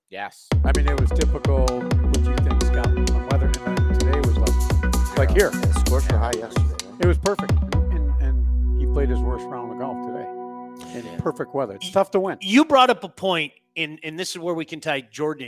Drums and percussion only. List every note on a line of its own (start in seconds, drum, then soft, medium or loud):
0.52 kick loud
0.75 closed hi-hat medium
0.75 low bongo medium
0.88 cowbell medium
0.98 kick loud
1.21 closed hi-hat medium
1.45 kick loud
1.68 closed hi-hat medium
1.68 cowbell medium
1.91 kick loud
2.14 closed hi-hat medium
2.38 kick loud
2.38 low conga medium
2.51 cowbell medium
2.61 closed hi-hat medium
2.61 low bongo medium
2.84 kick loud
3.07 closed hi-hat medium
3.31 kick loud
3.31 cowbell medium
3.54 closed hi-hat medium
3.67 low conga medium
3.77 kick loud
3.90 low conga medium
4.00 closed hi-hat medium
4.13 cowbell medium
4.24 kick loud
4.24 shaker soft
4.47 closed hi-hat medium
4.47 low bongo medium
4.47 shaker loud
4.60 shaker medium
4.70 kick loud
4.70 shaker soft
4.93 closed hi-hat medium
4.93 cowbell medium
4.93 shaker loud
5.05 shaker medium
5.16 kick loud
5.16 shaker soft
5.39 closed hi-hat medium
5.39 shaker loud
5.52 shaker medium
5.63 kick loud
5.63 shaker soft
5.76 cowbell medium
5.86 closed hi-hat medium
5.86 shaker medium
5.99 shaker medium
6.10 kick loud
6.10 low conga medium
6.33 closed hi-hat medium
6.33 low bongo medium
6.56 kick loud
6.56 cowbell medium
6.79 closed hi-hat loud
7.03 kick loud
7.26 closed hi-hat loud
7.39 cowbell medium
7.39 low conga medium
7.49 kick loud
7.62 low conga medium
7.72 kick loud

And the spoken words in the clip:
Yes. I mean, it was typical Mm-hmm. what you think Scotland weather, and then today was like Zero. like here. The scores were high nice. yesterday, right? It was perfect, and and and he played his worst round of golf today He in did. perfect weather. It's tough to win. You brought up a point, and and this is where we can tie Jordan.